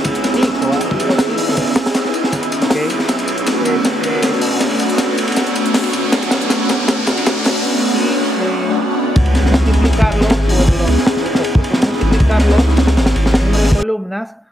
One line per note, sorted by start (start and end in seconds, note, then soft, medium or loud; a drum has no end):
0.00 7.65 E6 medium
0.00 riser medium
0.04 0.82 C#2 loud
0.04 0.98 B3 loud
0.04 0.98 C#4 medium
0.04 0.98 D#4 medium
0.04 0.98 E4 medium
0.04 0.98 G#4 loud
0.04 kick loud
0.04 ride medium
0.04 tambourine medium
0.15 closed hi-hat soft
0.15 ride soft
0.24 snare soft
0.24 ride medium
0.24 tambourine medium
0.34 snare soft
0.34 closed hi-hat soft
0.43 snare loud
0.43 ride medium
0.43 tambourine medium
0.53 snare soft
0.62 ride medium
0.62 tambourine medium
0.71 snare soft
0.81 0.98 G#1 medium
0.81 ride medium
0.81 tambourine medium
0.91 kick medium
0.99 1.75 G#1 loud
0.99 1.54 B3 loud
0.99 1.54 C#4 medium
0.99 1.55 D#4 medium
0.99 1.55 E4 medium
0.99 1.54 G#4 loud
0.99 ride medium
0.99 tambourine medium
1.09 snare medium
1.18 snare loud
1.18 ride medium
1.18 tambourine medium
1.29 snare soft
1.38 open hi-hat medium
1.38 tambourine medium
1.49 snare soft
1.57 2.50 B3 loud
1.57 2.50 C#4 medium
1.57 2.50 D#4 medium
1.57 2.50 E4 medium
1.57 2.50 G#4 loud
1.57 kick loud
1.57 ride medium
1.57 tambourine medium
1.67 ride soft
1.76 1.85 C#2 medium
1.76 snare loud
1.76 ride medium
1.76 tambourine medium
1.86 snare loud
1.86 closed hi-hat soft
1.86 ride medium
1.94 snare loud
1.94 ride medium
1.94 tambourine medium
2.05 snare medium
2.14 ride medium
2.14 tambourine medium
2.24 snare medium
2.32 3.07 G#1 medium
2.32 kick loud
2.32 ride medium
2.32 tambourine medium
2.43 closed hi-hat soft
2.43 ride soft
2.52 ride medium
2.52 tambourine medium
2.62 2.69 B3 medium
2.62 2.69 C#4 medium
2.62 2.69 D#4 medium
2.62 2.69 E4 medium
2.62 2.69 G#4 loud
2.62 snare soft
2.62 closed hi-hat soft
2.70 3.07 B3 medium
2.70 3.07 C#4 medium
2.70 3.07 D#4 medium
2.70 3.07 E4 medium
2.70 3.07 G#4 loud
2.70 snare loud
2.70 open hi-hat medium
2.70 ride medium
2.90 ride medium
2.90 tambourine medium
2.99 snare soft
3.08 3.86 B1 loud
3.08 4.02 A3 loud
3.08 4.01 B3 medium
3.08 4.01 C#4 medium
3.08 4.01 D4 medium
3.08 4.01 F#4 loud
3.08 snare soft
3.08 ride medium
3.08 tambourine medium
3.19 closed hi-hat soft
3.19 ride soft
3.28 ride medium
3.28 tambourine medium
3.38 closed hi-hat soft
3.47 snare loud
3.47 snare soft
3.47 ride loud
3.47 tambourine medium
3.65 ride medium
3.65 tambourine medium
3.85 4.02 F#1 medium
3.85 snare medium
3.85 ride medium
3.85 tambourine medium
4.03 4.78 F#1 loud
4.03 4.59 A3 loud
4.03 4.58 B3 medium
4.03 4.58 C#4 medium
4.03 4.59 D4 medium
4.03 4.59 F#4 loud
4.03 ride medium
4.03 tambourine medium
4.23 snare loud
4.23 snare medium
4.23 ride medium
4.23 tambourine medium
4.33 snare soft
4.41 open hi-hat medium
4.41 tambourine medium
4.60 5.53 A3 loud
4.60 5.54 B3 medium
4.60 5.54 C#4 medium
4.60 5.54 D4 medium
4.60 5.54 F#4 loud
4.60 snare medium
4.60 ride medium
4.60 tambourine medium
4.71 ride soft
4.79 4.89 B1 medium
4.79 ride medium
4.79 tambourine medium
4.90 closed hi-hat soft
4.98 snare medium
4.98 snare loud
4.98 ride medium
4.98 tambourine medium
5.18 ride medium
5.18 tambourine medium
5.28 ride medium
5.32 ride medium
5.36 snare medium
5.36 ride medium
5.36 tambourine medium
5.47 closed hi-hat soft
5.55 6.10 A3 loud
5.55 6.10 B3 medium
5.55 6.11 C#4 medium
5.55 6.11 D4 medium
5.55 6.11 F#4 loud
5.55 ride medium
5.55 tambourine medium
5.66 closed hi-hat soft
5.74 snare medium
5.74 snare loud
5.74 open hi-hat medium
5.74 ride medium
5.83 ride medium
5.93 6.11 F#1 medium
5.93 ride medium
5.93 tambourine medium
6.12 6.90 B1 loud
6.12 7.05 A3 loud
6.12 7.05 B3 medium
6.12 7.05 C#4 loud
6.12 7.05 D4 medium
6.12 7.05 F#4 loud
6.12 snare medium
6.12 ride medium
6.12 tambourine medium
6.22 closed hi-hat soft
6.22 ride soft
6.31 snare medium
6.31 ride medium
6.31 tambourine medium
6.42 closed hi-hat soft
6.50 snare medium
6.50 snare loud
6.50 ride medium
6.50 tambourine medium
6.69 snare medium
6.69 ride medium
6.69 tambourine medium
6.88 7.06 F#1 loud
6.88 snare medium
6.88 ride medium
6.88 tambourine medium
7.07 7.64 F#1 loud
7.07 7.62 A3 loud
7.07 7.62 B3 medium
7.07 7.62 C#4 medium
7.07 7.62 D4 medium
7.07 7.62 F#4 loud
7.07 snare medium
7.07 ride medium
7.07 tambourine medium
7.17 ride medium
7.26 snare loud
7.26 ride medium
7.26 tambourine medium
7.37 snare soft
7.44 snare loud
7.44 snare medium
7.44 open hi-hat medium
7.44 tambourine medium
7.64 8.57 A3 loud
7.64 8.57 B3 medium
7.64 8.57 C#4 loud
7.64 8.57 D4 loud
7.64 8.57 F#4 loud
7.64 noise sweep medium
8.69 8.76 A3 medium
8.69 8.76 B3 medium
8.69 8.76 C#4 medium
8.69 8.76 D4 medium
8.69 8.76 F#4 loud
8.78 9.14 A3 loud
8.78 9.14 B3 medium
8.78 9.14 C#4 medium
8.78 9.14 D4 medium
8.78 9.14 F#4 loud
9.16 9.94 C#2 loud
9.16 10.09 B3 loud
9.16 10.09 C#4 medium
9.16 10.09 D#4 loud
9.16 10.09 E4 medium
9.16 10.09 G#4 loud
9.16 kick loud
9.16 ride medium
9.16 impact medium
9.26 ride soft
9.35 snare soft
9.35 ride medium
9.46 snare soft
9.54 snare loud
9.54 ride medium
9.65 snare soft
9.73 ride medium
9.84 snare medium
9.92 10.10 G#1 medium
9.92 ride medium
10.02 kick loud
10.11 10.86 G#1 loud
10.11 ride medium
10.21 10.28 B3 medium
10.21 10.28 C#4 medium
10.21 10.28 D#4 medium
10.21 10.28 E4 medium
10.21 10.28 G#4 loud
10.21 snare medium
10.30 10.66 B3 loud
10.30 10.66 C#4 medium
10.30 10.66 D#4 medium
10.30 10.66 E4 medium
10.30 10.66 G#4 loud
10.30 snare loud
10.30 ride medium
10.49 open hi-hat medium
10.59 snare soft
10.68 11.61 B3 loud
10.68 11.61 C#4 loud
10.68 11.61 D#4 medium
10.68 11.61 E4 medium
10.68 11.61 G#4 loud
10.68 kick loud
10.68 ride medium
10.79 ride soft
10.87 10.96 C#2 medium
10.87 ride medium
10.98 snare soft
11.07 snare loud
11.07 ride medium
11.17 snare medium
11.26 ride medium
11.35 snare medium
11.44 ride medium
11.55 kick loud
11.64 ride medium
11.73 11.80 B3 medium
11.73 11.80 C#4 medium
11.73 11.80 D#4 medium
11.73 11.80 E4 medium
11.73 11.80 G#4 loud
11.73 snare medium
11.82 12.18 B3 medium
11.82 12.18 C#4 medium
11.82 12.18 D#4 medium
11.82 12.18 E4 medium
11.82 12.18 G#4 loud
11.82 snare loud
11.82 ride medium
11.93 snare soft
12.01 12.19 G#1 medium
12.01 ride medium
12.12 snare soft
12.20 12.98 C#2 loud
12.20 13.13 B3 loud
12.20 13.13 C#4 medium
12.20 13.13 D#4 medium
12.20 13.13 E4 medium
12.20 13.13 G#4 loud
12.20 kick loud
12.20 ride medium
12.31 ride soft
12.39 snare soft
12.39 ride medium
12.49 snare soft
12.58 snare loud
12.58 ride medium
12.69 snare soft
12.77 snare loud
12.77 ride medium
12.87 snare loud
12.87 ride medium
12.96 13.13 G#1 medium
12.96 snare loud
12.96 ride medium
13.06 snare loud
13.06 ride medium
13.15 13.83 G#1 medium
13.15 ride medium
13.25 13.32 B3 medium
13.25 13.32 C#4 medium
13.25 13.32 D#4 medium
13.25 13.32 E4 medium
13.25 13.32 G#4 loud
13.25 snare medium
13.34 13.70 B3 medium
13.34 13.70 C#4 medium
13.34 13.70 D#4 medium
13.34 13.70 E4 medium
13.34 13.70 G#4 loud
13.34 snare loud
13.34 ride medium
13.53 open hi-hat medium
13.63 snare soft
13.72 13.83 B3 loud
13.72 13.83 C#4 medium
13.72 13.83 D#4 medium
13.72 13.83 E4 medium
13.72 13.83 G#4 loud
13.72 kick loud
13.72 ride medium